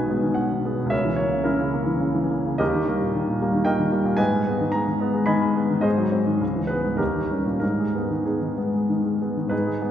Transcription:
Already playing: B1 B2 D#3 G#3 B3 D#4 G#4 B4 D#5 G#5
0.10 G#3 B3
0.23 D#3
0.34 B2 F#5
0.51 D#3
0.65 G#3 B3
0.79 B2
0.86 C#2 E5
0.91 A#4 C#5
1.05 E3
1.16 A#3 C#5
1.32 C#3
1.44 E3 C#4 E4 A#4
1.60 C#3
1.73 A#3
1.86 E3
2.00 C#3
2.15 E3
2.30 A#3
2.45 C#3
2.58 D#2 G4 A#4 D#5
2.75 D#3
2.88 G3 A#3
3.02 A#2
3.15 D#3
3.29 A#2
3.41 G3 A#3
3.54 D#3
3.65 A#2 A#4 D#5 G5
3.80 D#3
3.92 G3 A#3
4.04 A#2
4.17 G#2 B4 D#5 G#5
4.32 G#3
4.47 G#3 B3
4.61 D#3
4.72 G#3 A#5
4.88 D#3
5.00 G#3 B3
5.14 G#3
5.26 D#3 D#5 G#5 B5
5.42 G#3
5.56 G#3 B3
5.70 D#3
5.81 G#2 G#4 C5 D#5
5.98 F#3
6.12 G#3 C4
6.27 D#3
6.41 C#2
6.56 E3
6.67 G#3 B3 B4
6.84 G#2
6.97 D#2 D#4 G4 A#4
7.15 D#3
7.31 G3 C#4
7.46 A#2
7.60 G#2 D#4 A#4
7.79 G#3
7.95 G#3 B3
8.11 D#3
8.25 G#3 B3 D#4 G#4
8.42 D#3
8.57 G#3 B3
8.74 G#3
8.89 D#3
9.05 G#3
9.21 G#3 B3
9.37 D#3
9.48 G#2 D#4 G#4 B4
9.67 G#3
9.82 G#3 B3

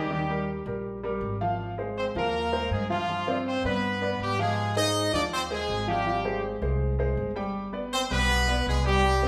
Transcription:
Already playing: D#2 G3 G4
0.11 D#3 D#4 D#5
0.29 G3 G4 A#4
0.66 A#1 G3 G4 A#4
1.03 G3 G4 A#4
1.21 G#1
1.41 F3 F4 F5
1.78 G#3 G#4 C5
1.97 C4 C5
2.15 D#2 F3 A#3 F4 A#4 F5
2.52 G#3 G#4 C5
2.71 G2 G#3 G#4
2.90 F3 F4 F5
3.09 F3 F4 F5
3.27 C4 C5 D5
3.47 C4 C5
3.64 G2 B3 B4 D5
4.02 B3 B4 D5
4.20 G#2 G3 G4
4.39 F3 G#3 F4 G#4 F5
4.76 G#3 D#4 G#4 C5 D#5
5.13 D#2 F3 D4 F4 D5 F5
5.33 C4 C5
5.51 G#3 G#4 C5
5.68 G#1
5.87 F3 G3 F4 G4 F5
6.06 F3 F4 F5
6.25 G#3 G#4 C5
6.62 C2 G#3 G#4 C5
6.99 G#3 G#4 C5
7.17 G1
7.36 G3 G4 G5
7.73 B3 B4 D5
7.93 C4 C5
8.11 B1 G3 B3 G4 B4 G5
8.48 B3 B4 D5
8.67 C2 G#3 G#4
8.85 G3 G4 G5
9.03 G3 G4 G5
9.22 C4 C5 D#5

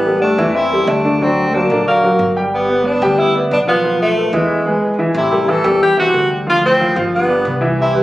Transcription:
Already playing: A1 G3 B3
0.06 G3 G4 A4
0.21 A3 D4
0.38 E2 E3 E4 E5
0.54 C4 E4
0.72 G3 G4 A4
0.86 D2 A3 D4
1.04 D3 D4 D5
1.19 D3 F#3 C4 D4 D5
1.52 F#3 A#3 D4 F#4 A#4
1.70 A#1 D3 D4 D5
1.85 F#3 A#3
2.04 F#3 F#4 A#4
2.19 G1
2.36 G3 G4 G5
2.51 G3 B3
2.69 B3 B4 D5
2.85 B3 D4
3.02 D2 G3 G4 G5
3.17 B3 E4
3.35 B3 B4 D5
3.51 B1 B3 D4
3.67 F3 B3 F4 F5
3.84 F3 F4 F5
4.00 F3 A3
4.17 A3 A4 B4
4.33 E2 E3 G#3 E4 E5
4.66 G#3 G#4 B4
4.99 E3 E4 E5
5.14 A1 C3 E4
5.32 G3 G4 A4
5.48 E3 E4 A4 E5
5.64 E2 G3 G4 A4
5.82 E3 G4
5.97 C3 E3 E4 F#4 E5
6.14 D2 G3 G4 A4
6.47 D3 F3 F4 F5
6.63 A2 C4
6.80 F3 F4 F5
6.96 G1 F3 F4 F5
7.14 G2 B3
7.28 B3 B4 D5
7.45 C2
7.61 E3 E4 E5
7.79 C3 E4
7.94 G3 G4 B4

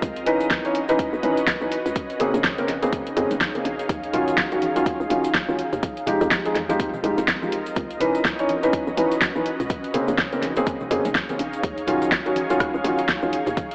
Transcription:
Already playing: D#5
0.02 C#2 C#4, kick, closed hi-hat, shaker
0.16 closed hi-hat, shaker
0.26 E3 C#4 D#4 B4, open hi-hat
0.40 closed hi-hat, shaker
0.48 F#4, kick, snare, closed hi-hat, shaker
0.53 B4
0.64 E3 C#4 D#4 C#5, closed hi-hat, shaker
0.75 open hi-hat
0.88 E3 C#4 D#4 B4, closed hi-hat, shaker
0.98 kick, closed hi-hat, shaker
1.13 B1, shaker
1.23 G#1 E3 C#4 D#4 B4, open hi-hat
1.37 closed hi-hat, shaker
1.47 kick, snare, closed hi-hat, shaker
1.61 B1 E3 C#4 D#4 B4, shaker
1.72 open hi-hat
1.86 C#2, closed hi-hat, shaker
1.96 D#4, kick, closed hi-hat, shaker
2.10 closed hi-hat, shaker
2.20 C#3 A#3 C4 G#4, open hi-hat
2.34 A#1, closed hi-hat, shaker
2.44 G#4, kick, snare, closed hi-hat, shaker
2.58 C#3 A#3 C4 A#4, closed hi-hat, shaker
2.68 A#1, snare, open hi-hat
2.82 C#3 A#3 C4 G#4 C#5 F5, closed hi-hat, shaker
2.93 kick, closed hi-hat, shaker
3.06 closed hi-hat, shaker
3.16 F2 C#3 A#3 C4 G#4, open hi-hat
3.31 F1, closed hi-hat, shaker
3.41 D#2, kick, snare, closed hi-hat, shaker
3.54 C#3 A#3 C4 G#4, closed hi-hat, shaker
3.65 A#1, open hi-hat
3.79 closed hi-hat, shaker
3.89 D#2, kick, closed hi-hat, high conga, shaker
4.04 closed hi-hat, shaker
4.13 D#3 F#3 C#4 F4, open hi-hat, low conga
4.28 closed hi-hat, high conga, shaker
4.37 kick, snare, closed hi-hat, shaker
4.51 D#3 F#3 C#4 F#4, closed hi-hat, shaker
4.62 open hi-hat, high conga
4.76 D#3 F#3 C#4 F4, closed hi-hat, shaker
4.86 kick, closed hi-hat, shaker
5.00 C#2, high conga, shaker
5.10 A#1 D#3 F#3 C#4 F4, open hi-hat
5.24 closed hi-hat, shaker
5.34 kick, snare, closed hi-hat, shaker
5.48 C#2 D#3 F#3 C#4 F4, high conga, shaker
5.59 open hi-hat
5.73 D#2, closed hi-hat, low conga, shaker
5.83 C4, kick, closed hi-hat, high conga, shaker
5.97 closed hi-hat, shaker
6.06 F3 G#3 D#4 G4, open hi-hat, low conga
6.21 F2, closed hi-hat, high conga, shaker
6.31 F4, kick, snare, closed hi-hat, shaker
6.45 F3 G#3 D#4 G#4, closed hi-hat, shaker
6.55 F2, snare, open hi-hat, high conga
6.69 F3 G#3 D#4 G4 A#4 D#5, closed hi-hat, shaker
6.80 kick, closed hi-hat, shaker
6.93 high conga, low conga, shaker
7.03 C2 F3 G#3 D#4 G4, open hi-hat
7.18 C2, closed hi-hat, shaker
7.28 kick, snare, closed hi-hat, shaker
7.42 F3 G#3 D#4 G4, high conga, shaker
7.52 open hi-hat
7.66 closed hi-hat, shaker
7.76 C#2 C#4, kick, closed hi-hat, high conga, shaker
7.91 closed hi-hat, shaker
8.00 E3 C#4 D#4 B4, open hi-hat, low conga
8.13 F#4, closed hi-hat, high conga, shaker
8.25 kick, snare, closed hi-hat, shaker
8.36 E3 C#4 D#4 B4 C#5, closed hi-hat, shaker
8.49 open hi-hat, high conga
8.63 E3 C#4 D#4 B4, closed hi-hat, shaker
8.72 kick, closed hi-hat, shaker
8.87 B1, high conga, shaker
8.97 G#1 E3 C#4 D#4 B4, open hi-hat
9.12 closed hi-hat, shaker
9.22 kick, snare, closed hi-hat, shaker
9.35 B1 E3 C#4 D#4 B4, high conga, shaker
9.46 open hi-hat
9.60 C#2, closed hi-hat, low conga, shaker
9.70 D#4, kick, closed hi-hat, high conga, shaker
9.84 G#4, closed hi-hat, shaker
9.94 C#3 A#3 C4 G#4, open hi-hat, low conga
10.08 A#1, closed hi-hat, high conga, shaker
10.18 kick, snare, closed hi-hat, shaker
10.32 C#3 A#3 C4 A#4, closed hi-hat, shaker
10.42 A#1, snare, open hi-hat, high conga
10.56 C#3 A#3 C4 G#4 C#5 F5, closed hi-hat, shaker
10.66 kick, closed hi-hat, shaker
10.80 high conga, low conga, shaker
10.90 F2 C#3 A#3 C4 G#4, open hi-hat
11.05 F1, closed hi-hat, shaker
11.15 D#2, kick, snare, closed hi-hat, shaker
11.29 C#3 A#3 C4 G#4, closed hi-hat, high conga, shaker
11.39 A#1, open hi-hat
11.53 closed hi-hat, shaker
11.63 D#2, kick, closed hi-hat, high conga, shaker
11.78 closed hi-hat, shaker
11.87 D#3 F#3 C#4 F4, open hi-hat, low conga
12.02 closed hi-hat, high conga, shaker
12.12 kick, snare, closed hi-hat, shaker
12.26 D#3 F#3 C#4 F#4, closed hi-hat, shaker
12.36 open hi-hat, high conga
12.50 D#3 F#3 C#4 F4, closed hi-hat, shaker
12.60 kick, cross-stick, closed hi-hat, shaker
12.74 C#2, high conga, shaker
12.84 A#1 D#3 F#3 C#4 F4, open hi-hat
12.98 closed hi-hat, shaker
13.08 kick, snare, closed hi-hat, shaker
13.22 C#2 D#3 F#3 C#4 F4, high conga, shaker
13.33 open hi-hat
13.46 D#2, closed hi-hat, low conga, shaker
13.57 F4, kick, closed hi-hat, high conga, shaker
13.71 closed hi-hat, shaker

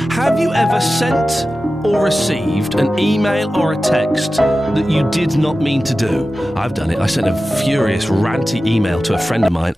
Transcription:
Already playing: E2 B2 E3
0.26 G#3 E5
0.55 B2 G#5
0.70 B4 F#5
0.83 E3
1.09 D#2 A#4 C#5 F5
1.37 A#2
1.64 D#3
1.92 G3 G4 A#4 D#5
2.18 A#2
2.46 D#3
2.74 G#2 D#4 F#4 C5
3.02 D#3
3.28 C4 C5
3.55 D#3 C#5
3.83 C4 F#4 C5 D#5
4.11 D#3
4.38 C#2 G#4 B4 E5
4.68 G#2
4.94 C#3 E4 G#4 C#5
5.24 E3
5.53 G#2
5.84 C#3
6.09 C#2 E4 B4
6.38 G#2 B4
6.70 C#3
6.95 E3 C#5
7.23 G#2 E5
7.51 C#3 D#5
7.78 A2 G#4 C#5
8.09 E3
8.33 C#4 B4
8.62 E4
8.88 E3 A4
9.14 F#5
9.18 C#4
9.43 D2 A4 E5

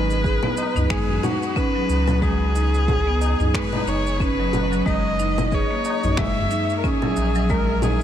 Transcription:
Already playing: G#1 B4
0.10 shaker
0.24 G#4, kick, shaker
0.43 B3, tabla tin, low conga
0.57 tabla na, shaker
0.75 C#2 D#4, tabla ge, shaker
0.90 G#1 G#3 G#4, finger snap, kick, shaker
1.08 tabla ge
1.23 D#4 F#4, low conga, shaker
1.42 shaker
1.56 C#4 B4, kick, shaker
1.75 F#3
1.89 C#2, tabla na, shaker
2.08 F#3, low conga, shaker
2.22 G#3 G#4, kick, tabla na, tabla tin, shaker
2.55 D#4, tabla tin, shaker
2.74 shaker
2.88 G#4, kick, low conga, shaker
3.07 B3, tabla tin
3.21 tabla na, shaker
3.40 C#2 D#4, tabla ge, shaker
3.54 G#3 B4, finger snap, kick, shaker
3.73 tabla na, low conga
3.86 F#1 D#4 C#5, shaker
4.07 shaker
4.20 C#4 B4, kick, shaker
4.39 F#3, tabla na
4.53 tabla na, low conga, shaker
4.72 F#3, shaker
4.86 F#1 G#3 D#5, kick, tabla na, tabla tin, shaker
5.19 D#4, tabla tin, shaker
5.38 low conga, shaker
5.52 G#4 C#5, kick, shaker
5.71 A#3, tabla tin
5.85 tabla na, shaker
6.03 A#1 D#4, tabla ge, shaker
6.17 F#1 G#3 E5, finger snap, kick, low conga, shaker
6.38 tabla ge
6.51 D#4, shaker
6.70 shaker
6.78 A#4
6.84 C#4 G#4, kick, shaker
7.02 F#3, low conga
7.16 A#1, tabla na, shaker
7.35 F#3, shaker
7.50 G#3 A#4, kick, tabla na, tabla tin, shaker
7.82 D#4 G#4, tabla tin, low conga, shaker

